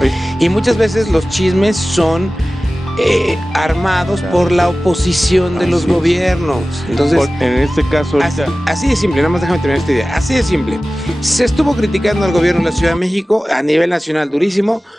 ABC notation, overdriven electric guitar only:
X:1
M:4/4
L:1/8
Q:"Swing" 1/4=92
K:Flyd
V:1 name="Overdriven electric guitar" clef=bass
[F,,C,] [F,,C,] [F,,D,] [F,,D,] [F,,C,] [F,,C,] [F,,D,] [F,,D,] | [F,,C,] [F,,C,] [F,,D,] [F,,D,] [F,,C,] [F,,C,] [F,,D,] [F,,D,] | [F,,C,] [F,,C,] [F,,D,] [F,,D,] [F,,C,] [F,,C,] [F,,D,] [F,,D,] | [F,,C,] [F,,C,] [F,,D,] [F,,D,] [F,,C,] [F,,C,] [F,,D,] [F,,D,] |
[D,A,] [D,A,] [D,B,] [D,B,] [D,A,] [D,A,] [D,B,] [D,B,] |]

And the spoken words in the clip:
Oye. Y muchas veces los chismes son eh, armados por la oposición de Así los es. gobiernos. Entonces, Por- en este caso, Así, ahorita. así de simple, nada más déjame terminar esta idea. Así de simple. Se estuvo criticando al gobierno de la Ciudad de México a nivel nacional durísimo